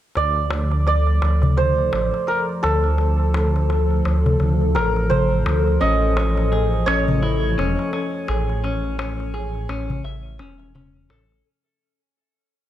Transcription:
0.15 1.20 D2 medium
0.15 11.47 F3 medium
0.15 11.47 A4 medium
0.15 0.87 D5 medium
0.15 darbuka tek soft
0.36 darbuka tek soft
0.51 darbuka tek medium
0.71 darbuka tek soft
0.87 3.34 D5 medium
0.87 darbuka tek soft
1.07 darbuka tek soft
1.22 1.90 D2 medium
1.22 darbuka tek medium
1.42 darbuka tek soft
1.42 darbuka dum medium
1.57 4.21 C5 medium
1.57 darbuka tek soft
1.78 darbuka tek soft
1.93 2.12 A1 medium
1.93 darbuka tek medium
2.14 darbuka tek soft
2.27 2.37 A#4 medium
2.27 darbuka tek soft
2.49 darbuka tek soft
2.63 4.02 D2 medium
2.63 5.55 A4 medium
2.63 darbuka tek medium
2.84 darbuka tek soft
2.98 darbuka tek medium
3.20 darbuka tek soft
3.34 darbuka tek medium
3.56 darbuka tek soft
3.70 darbuka tek medium
3.91 darbuka tek soft
4.05 4.37 D2 medium
4.05 darbuka tek medium
4.26 darbuka tek soft
4.26 darbuka dum medium
4.40 4.78 D2 loud
4.40 darbuka tek medium
4.61 darbuka tek soft
4.75 5.43 A1 medium
4.75 7.58 A#4 medium
4.75 darbuka tek medium
4.96 darbuka tek soft
5.10 6.92 C5 medium
5.10 darbuka tek soft
5.10 darbuka dum medium
5.32 darbuka tek soft
5.46 5.78 D2 medium
5.46 darbuka tek loud
5.67 darbuka tek soft
5.81 6.85 A1 loud
5.81 6.13 C#4 loud
5.81 8.18 D#5 loud
5.81 darbuka tek medium
6.02 darbuka tek soft
6.17 6.50 C#4 medium
6.17 darbuka tek loud
6.37 darbuka tek soft
6.52 6.86 G#4 medium
6.52 darbuka tek medium
6.73 darbuka tek soft
6.86 7.55 A1 medium
6.86 7.19 C#4 loud
6.86 10.71 C#5 medium
6.86 darbuka tek loud
7.08 darbuka tek soft
7.08 darbuka dum medium
7.22 7.56 E4 medium
7.22 darbuka tek soft
7.44 darbuka tek soft
7.58 7.76 E1 medium
7.58 7.90 C#4 medium
7.58 darbuka tek medium
7.79 darbuka tek soft
7.93 8.27 C#4 medium
7.93 darbuka tek medium
8.14 darbuka tek soft
8.28 9.67 A1 medium
8.28 8.62 G#4 medium
8.28 darbuka tek medium
8.49 darbuka tek soft
8.64 8.96 C#4 loud
8.64 darbuka tek medium
8.84 darbuka tek soft
8.99 9.32 C#4 medium
8.99 darbuka tek loud
9.20 darbuka tek soft
9.34 9.68 G#4 medium
9.34 darbuka tek soft
9.55 darbuka tek soft
9.69 10.01 A1 medium
9.69 10.02 C#4 loud
9.69 darbuka tek medium
9.90 darbuka tek soft
9.90 darbuka dum medium
10.04 10.42 A1 medium
10.04 10.37 E5 medium
10.04 darbuka tek medium
10.26 darbuka tek soft
10.39 11.08 E1 medium
10.39 10.72 C#4 medium
10.39 darbuka tek medium
10.60 darbuka tek soft
10.75 11.09 C#4 medium
10.75 darbuka tek medium
10.75 darbuka dum medium
10.96 darbuka tek soft
11.10 11.42 A1 medium
11.10 11.44 A4 loud
11.10 darbuka tek loud
11.32 darbuka tek soft

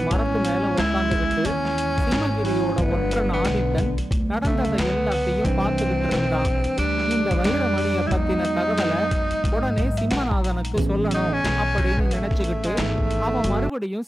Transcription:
0.00 0.11 D#3 medium
0.00 0.14 B3 medium
0.10 0.75 A1 loud
0.10 0.76 E3 medium
0.10 2.74 G#3 soft
0.10 2.75 B3 soft
0.10 0.78 C#4 medium
0.10 2.75 C#4 medium
0.10 2.73 E4 medium
0.10 kick loud
0.10 closed hi-hat medium
0.45 closed hi-hat medium
0.77 1.29 C#2 medium
0.77 1.43 G#3 medium
0.77 1.48 E4 loud
0.77 snare loud
0.77 closed hi-hat medium
1.11 kick medium
1.11 closed hi-hat medium
1.31 muted upright bass stroke soft
1.31 closed hi-hat medium
1.43 2.08 D#2 medium
1.43 2.42 E3 medium
1.43 2.45 C#4 loud
1.43 closed hi-hat medium
1.65 snare soft
1.78 closed hi-hat medium
1.98 kick medium
1.98 closed hi-hat medium
2.11 2.75 G#1 loud
2.11 snare loud
2.11 closed hi-hat medium
2.43 2.78 E3 medium
2.43 2.81 C#4 medium
2.43 open hi-hat soft
2.76 3.42 G1 loud
2.76 3.30 D3 medium
2.76 5.40 F#3 medium
2.76 5.40 A3 medium
2.76 5.41 B3 medium
2.76 3.32 B3 medium
2.76 kick loud
2.76 closed hi-hat medium
2.80 5.42 D5 medium
3.11 closed hi-hat medium
3.31 3.94 D3 medium
3.31 3.95 B3 medium
3.45 3.96 B1 loud
3.45 snare loud
3.45 closed hi-hat medium
3.78 kick medium
3.78 closed hi-hat medium
3.98 muted upright bass stroke medium
3.98 closed hi-hat medium
4.11 4.74 D2 loud
4.11 kick medium
4.11 closed hi-hat medium
4.45 4.78 C#3 medium
4.45 4.81 A3 medium
4.45 kick loud
4.45 closed hi-hat medium
4.65 closed hi-hat medium
4.78 5.42 C#2 medium
4.78 5.44 D3 medium
4.78 5.47 B3 medium
4.78 snare loud
4.78 closed hi-hat medium
5.12 open hi-hat medium
5.43 6.08 C2 loud
5.43 8.07 E3 medium
5.43 6.78 E3 medium
5.43 8.07 G3 medium
5.43 6.78 C4 medium
5.43 8.09 D4 medium
5.43 8.08 B4 medium
5.43 kick loud
5.43 closed hi-hat medium
5.78 closed hi-hat medium
6.11 6.62 B1 medium
6.11 snare medium
6.11 closed hi-hat medium
6.45 kick medium
6.45 closed hi-hat medium
6.64 muted upright bass stroke medium
6.64 closed hi-hat medium
6.77 7.41 D2 loud
6.77 7.40 G3 medium
6.77 7.41 D4 medium
6.77 closed hi-hat medium
6.98 snare soft
7.11 closed hi-hat medium
7.31 kick medium
7.31 closed hi-hat medium
7.44 8.08 F2 medium
7.44 8.01 G3 medium
7.44 8.09 D4 loud
7.44 snare loud
7.44 closed hi-hat medium
7.78 open hi-hat medium
8.06 10.73 F#3 medium
8.06 8.11 G3 medium
8.06 8.13 E4 medium
8.11 8.78 E2 loud
8.11 10.11 F#3 medium
8.11 10.74 G#3 medium
8.11 10.74 B3 medium
8.11 10.12 D#4 loud
8.11 10.75 D#4 medium
8.11 kick loud
8.11 closed hi-hat medium
8.45 closed hi-hat medium
8.78 9.28 F#2 loud
8.78 snare loud
8.78 closed hi-hat medium
9.11 kick medium
9.11 closed hi-hat medium
9.31 muted upright bass stroke soft
9.31 closed hi-hat medium
9.44 10.08 G#2 medium
9.44 kick medium
9.44 closed hi-hat medium
9.78 9.96 D#5 medium
9.78 kick medium
9.78 closed hi-hat medium
9.97 10.10 E5 medium
9.97 closed hi-hat medium
10.11 10.75 A#1 medium
10.11 10.30 F#5 medium
10.11 snare loud
10.11 closed hi-hat medium
10.31 10.75 A#5 medium
10.31 kick medium
10.44 closed hi-hat medium
10.65 closed hi-hat medium
10.76 11.41 A1 medium
10.76 12.73 E3 medium
10.76 12.74 B3 medium
10.76 12.75 C#4 medium
10.76 12.74 G#4 medium
10.76 kick loud
10.76 closed hi-hat medium
11.11 11.35 D#4 loud
11.11 closed hi-hat medium
11.33 12.02 C#4 loud
11.44 12.11 B1 medium
11.44 snare loud
11.44 closed hi-hat medium
11.78 kick medium
11.78 closed hi-hat medium
11.98 12.15 B3 medium
11.98 kick medium
12.11 12.74 A1 loud
12.11 12.68 A3 medium
12.11 closed hi-hat medium
12.31 kick medium
12.31 snare soft
12.44 closed hi-hat medium
12.64 12.81 G#3 medium
12.64 closed hi-hat medium
12.77 13.41 G#1 medium
12.77 13.44 E3 soft
12.77 13.70 A3 medium
12.77 13.44 B3 soft
12.77 13.45 D#4 medium
12.77 13.44 G#4 soft
12.77 snare loud
12.77 closed hi-hat medium
12.98 kick medium
13.11 closed hi-hat medium
13.43 13.70 G1 loud
13.43 13.70 F#3 medium
13.43 13.70 A3 medium
13.43 13.70 B3 soft
13.43 closed hi-hat medium
13.47 13.70 F#4 medium

